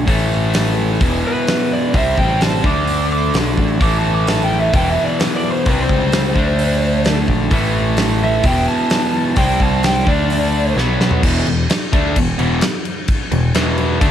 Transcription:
0.07 picked electric bass A1, overdriven electric guitar A2 E3 A3, kick, open hi-hat
0.54 snare, open hi-hat
1.00 picked electric bass E1, overdriven electric guitar E2 B2 E3, kick, open hi-hat
1.27 lead electric guitar B4
1.47 snare, open hi-hat
1.73 lead electric guitar D5
1.94 picked electric bass C2, overdriven electric guitar C3 G3 C4, lead electric guitar E5, kick, open hi-hat
2.18 picked electric bass A1, lead electric guitar G5, kick
2.41 lead electric guitar A5, snare, open hi-hat
2.63 picked electric bass D2, overdriven electric guitar D3 A3 D4, lead electric guitar D6, kick
2.87 open hi-hat
3.13 lead electric guitar D6
3.34 picked electric bass B1, snare, open hi-hat
3.57 picked electric bass A1, kick
3.80 picked electric bass A1, overdriven electric guitar A2 E3 A3, lead electric guitar D6, kick, open hi-hat
3.98 lead electric guitar A5
4.14 lead electric guitar D6
4.27 lead electric guitar A5, snare, open hi-hat
4.44 lead electric guitar G5
4.60 lead electric guitar E5
4.72 picked electric bass E1, overdriven electric guitar E2 B2 E3, lead electric guitar G5, kick, open hi-hat
4.90 lead electric guitar E5
5.04 lead electric guitar D5
5.20 lead electric guitar B4, snare, open hi-hat
5.36 lead electric guitar D5
5.52 lead electric guitar C5
5.66 picked electric bass C2, overdriven electric guitar C3 G3 C4, lead electric guitar B4, kick, open hi-hat
5.83 lead electric guitar C5
5.89 picked electric bass C#2, kick
6.12 snare, open hi-hat
6.35 picked electric bass D2, overdriven electric guitar D3 A3 D4, kick
6.59 open hi-hat
7.05 snare, open hi-hat
7.28 picked electric bass A#1, kick
7.50 picked electric bass A1, overdriven electric guitar A2 E3 A3, kick, open hi-hat
7.97 snare, open hi-hat
8.24 lead electric guitar E5
8.43 picked electric bass E1, overdriven electric guitar E2 B2 E3, lead electric guitar G5, kick, open hi-hat
8.68 lead electric guitar A5
8.90 snare, open hi-hat
9.36 picked electric bass C2, overdriven electric guitar C3 G3 C4, lead electric guitar G5, kick, open hi-hat
9.60 picked electric bass C2, lead electric guitar A5, kick
9.83 lead electric guitar G5, snare, open hi-hat
10.05 picked electric bass D2, overdriven electric guitar D3 A3 D4, lead electric guitar D5, kick
10.30 open hi-hat
10.76 picked electric bass B1, overdriven electric guitar B2 F#3 B3, snare
11.00 picked electric bass B1, snare
11.11 floor tom
11.23 picked electric bass E1, overdriven electric guitar E2 B2 E3, kick, crash
11.46 picked electric bass E1, overdriven electric guitar E2 B2, crash
11.70 muted picked electric bass stroke, muted overdriven electric guitar stroke, snare, crash
11.93 picked electric bass D2, overdriven electric guitar D3 A3 D4, kick, crash
12.16 picked electric bass E1, overdriven electric guitar E2 B2, kick, crash
12.39 picked electric bass E1, overdriven electric guitar E2 B2 E3, crash
12.61 snare, crash
12.85 crash
13.08 kick, crash
13.32 picked electric bass E1, overdriven electric guitar E2 B2, crash
13.54 picked electric bass E1, overdriven electric guitar E2 B2 E3, snare, crash
13.78 crash
14.01 picked electric bass D2, overdriven electric guitar D3 A3 D4, kick, crash

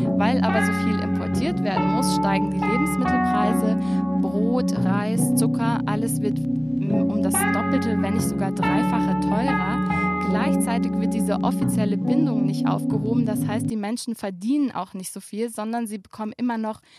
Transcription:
0.01 fingered electric bass F#1, tine electric piano F#3 A3
0.07 tine electric piano C#4
0.48 clean electric guitar G#4
1.33 fingered electric bass C#2, clean electric guitar F#4
1.72 fingered electric bass D2, tine electric piano E3 F#3, clean electric guitar A4
1.79 tine electric piano D4
2.62 clean electric guitar G#4
3.05 fingered electric bass E2, clean electric guitar F#4
3.43 tine electric piano F#3 G#3, clean electric guitar C#4
3.50 tine electric piano C#4
4.76 fingered electric bass B1
5.15 fingered electric bass B1, tine electric piano D#3 B3
5.21 tine electric piano C#4
6.87 fingered electric bass F#1, tine electric piano F#3 A3
6.93 tine electric piano C#4
7.34 clean electric guitar G#4
8.18 fingered electric bass C#2
8.58 fingered electric bass D2, tine electric piano E3 F#3
8.62 tine electric piano D4, clean electric guitar A4
9.48 clean electric guitar G#4
9.90 fingered electric bass E2, clean electric guitar G#4
10.30 tine electric piano F#3 G#3
10.36 tine electric piano C#4
11.62 fingered electric bass B1
12.02 tine electric piano D#3 B3
12.08 tine electric piano C#4
12.90 fingered electric bass B1
13.33 fingered electric bass A1

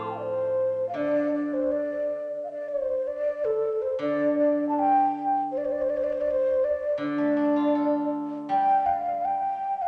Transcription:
Already playing: guzheng A2 F3 A3 C4 F4
0.01 xiao C6 D6
0.07 xiao G5 A5
0.15 xiao F5
0.19 xiao D5
0.23 xiao C5
0.89 xiao F5
0.94 guzheng D3, xiao D5
1.34 xiao D5
1.54 xiao C5
1.72 xiao D5
2.44 xiao F5
2.49 xiao D5
2.68 xiao C5
3.07 xiao D5
3.45 xiao A4
3.82 xiao C5
3.99 guzheng D3, xiao D5
4.39 xiao D5
4.69 xiao A5
4.79 xiao G5
5.52 xiao C5
5.58 xiao D5
5.65 xiao C5
5.72 xiao D5
5.82 xiao C5
5.90 xiao D5
5.97 xiao C5
6.04 xiao D5
6.13 xiao C5
6.21 xiao D5
6.31 xiao C5
6.64 xiao D5
6.98 guzheng D3
7.02 xiao D5
7.18 guzheng A3
7.37 guzheng D4
7.56 guzheng F4
7.75 guzheng A4
8.49 guzheng G3, xiao G5
8.86 xiao F5
9.25 xiao G5
9.82 xiao F5

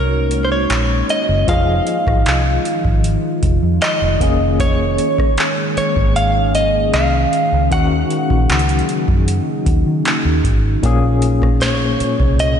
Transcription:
Already playing: fingered electric bass C2, tine electric piano G#3 F#4 A#4 C#5, ambient pad G#3 A#3 C#4 D#4 F#4, clean electric guitar A#4
0.31 closed hi-hat
0.45 clean electric guitar C5
0.52 clean electric guitar C#5
0.70 fingered electric bass A#1, clap, closed hi-hat
1.09 clean electric guitar D#5, closed hi-hat
1.29 fingered electric bass F#1
1.47 fingered electric bass F1, ambient pad D#3 F3 F4, tine electric piano F3 F4 G#4 D#5, clean electric guitar F5, kick, closed hi-hat
1.87 closed hi-hat
2.07 fingered electric bass G#1, kick, cross-stick
2.26 fingered electric bass C2, clap, closed hi-hat
2.65 closed hi-hat
2.85 fingered electric bass G#1, kick
3.04 closed hi-hat
3.43 fingered electric bass F1, kick, closed hi-hat
3.63 fingered electric bass F2
3.82 clean electric guitar D#5, clap, closed hi-hat
4.02 fingered electric bass F1
4.20 fingered electric bass F1, ambient pad G#3 A#3 C#4 G#4, tine electric piano A#3 C#4 G#4, kick, closed hi-hat
4.60 clean electric guitar C#5, kick, closed hi-hat
4.98 closed hi-hat
5.18 kick, cross-stick
5.38 clap, closed hi-hat
5.77 clean electric guitar C#5, muted fingered electric bass stroke, closed hi-hat
5.96 fingered electric bass G#1, kick
6.16 clean electric guitar F5, closed hi-hat
6.55 clean electric guitar D#5, closed hi-hat
6.94 fingered electric bass C2, clean electric guitar F5, clap, closed hi-hat
7.33 closed hi-hat
7.52 fingered electric bass C#2
7.71 fingered electric bass D#2, ambient pad C#3 F#3 D#4, tine electric piano D#3 C#4 D#4 F#4, clean electric guitar F#5, kick, closed hi-hat
8.10 closed hi-hat
8.30 fingered electric bass A#1, kick
8.50 fingered electric bass C#2, clap, closed hi-hat
8.59 closed hi-hat
8.69 closed hi-hat
8.79 closed hi-hat
8.89 closed hi-hat
9.08 fingered electric bass F#2, kick
9.28 closed hi-hat
9.66 fingered electric bass D#2, kick, closed hi-hat
9.86 fingered electric bass D#3
10.05 clap, closed hi-hat
10.25 fingered electric bass D#2
10.44 fingered electric bass G#1, kick, closed hi-hat
10.83 fingered electric bass A#1, tine electric piano A#2 A#3 C#4 G#4, ambient pad F3 G#3 A#3 C#4 F4, kick, closed hi-hat
11.22 closed hi-hat
11.42 kick, cross-stick
11.61 clean electric guitar C#5, snare, closed hi-hat
12.00 muted fingered electric bass stroke, closed hi-hat
12.20 fingered electric bass C2, kick
12.39 clean electric guitar D#5, closed hi-hat

